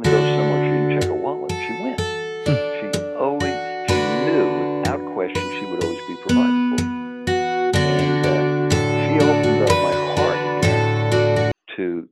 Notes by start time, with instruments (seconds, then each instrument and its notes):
0.04 twelve-string acoustic guitar D3 F#4 A4
1.01 muted twelve-string acoustic guitar stroke
1.49 twelve-string acoustic guitar A4
1.98 twelve-string acoustic guitar A4
2.46 twelve-string acoustic guitar D4
2.93 muted twelve-string acoustic guitar stroke
3.40 twelve-string acoustic guitar F#4
3.88 twelve-string acoustic guitar D3 F#4 B4
4.85 muted twelve-string acoustic guitar stroke
5.35 twelve-string acoustic guitar B4
5.81 twelve-string acoustic guitar B4
6.29 twelve-string acoustic guitar B3
6.78 muted twelve-string acoustic guitar stroke
7.27 twelve-string acoustic guitar F#4
7.73 twelve-string acoustic guitar D3 F#4
7.99 twelve-string acoustic guitar D4
8.24 twelve-string acoustic guitar D4
8.70 twelve-string acoustic guitar A2 A4
9.20 twelve-string acoustic guitar D4 F#4
9.43 twelve-string acoustic guitar F#4
9.67 twelve-string acoustic guitar D3 B4
9.92 twelve-string acoustic guitar F#4
10.17 twelve-string acoustic guitar D4 F#4
10.63 twelve-string acoustic guitar A2 A4
11.12 twelve-string acoustic guitar D4 F#4
11.36 twelve-string acoustic guitar F#4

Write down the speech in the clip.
to go somewhere, she didn't check her wallet. She went. Hmm. she always she knew without question she would always be provided for, and uh, she opened up my heart again to